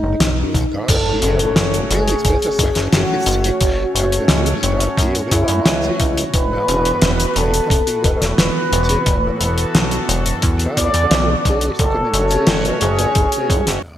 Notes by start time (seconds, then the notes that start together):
Already playing: D#4
0.03 F#1
0.20 B1, snare, closed hi-hat
0.54 B1, kick, closed hi-hat
0.88 F#1 A3 C#4 F#4 A4 C#5, kick, closed hi-hat, crash, impact
1.22 F#1, closed hi-hat
1.39 closed hi-hat
1.56 F#1, snare, closed hi-hat
1.74 closed hi-hat
1.91 F#1 G#4, closed hi-hat
2.08 closed hi-hat
2.25 F#1, kick, closed hi-hat
2.42 closed hi-hat
2.59 F#1, kick, closed hi-hat
2.75 F#1, snare, closed hi-hat
2.93 F#1 F#4, snare, closed hi-hat
3.26 F#1, closed hi-hat
3.44 closed hi-hat
3.61 F#1, kick, closed hi-hat
3.95 F#1, closed hi-hat
4.12 closed hi-hat
4.28 C#2, snare, closed hi-hat
4.46 closed hi-hat
4.63 F#1, closed hi-hat
4.80 closed hi-hat
4.97 F#2, kick, closed hi-hat
5.15 closed hi-hat
5.31 F#2 E4, kick, closed hi-hat
5.48 F#2, closed hi-hat
5.66 C#2, snare, closed hi-hat
6.00 C#2, kick, closed hi-hat
6.17 closed hi-hat
6.34 E1 E3 B3 B4, kick, closed hi-hat
6.68 E1, closed hi-hat
6.85 closed hi-hat
7.02 E1, snare, closed hi-hat
7.20 closed hi-hat
7.36 E1 A4, closed hi-hat
7.54 closed hi-hat
7.70 E1, kick, closed hi-hat
7.87 closed hi-hat
8.04 E1, kick, closed hi-hat
8.21 E1, snare, closed hi-hat
8.38 E1 B4, snare, closed hi-hat
8.72 E1, closed hi-hat
8.89 closed hi-hat
9.06 E1 A4, kick, closed hi-hat
9.41 E1, closed hi-hat
9.58 closed hi-hat
9.75 B1, snare, closed hi-hat
9.91 closed hi-hat
10.09 E1, closed hi-hat
10.26 closed hi-hat
10.42 E2, kick, closed hi-hat
10.59 closed hi-hat
10.77 E2 D5, kick, closed hi-hat
10.94 E2, closed hi-hat
11.11 B1, snare, closed hi-hat
11.45 B1, kick, closed hi-hat
11.61 closed hi-hat
11.79 F#1 A3 C#4 A4 C#5, kick, closed hi-hat
12.14 F#1, closed hi-hat
12.31 closed hi-hat
12.47 F#1, snare, closed hi-hat
12.65 closed hi-hat
12.81 F#1 G#4, closed hi-hat
12.99 closed hi-hat
13.15 F#1, kick, closed hi-hat
13.32 closed hi-hat
13.50 F#1, kick, closed hi-hat
13.67 F#1, snare, closed hi-hat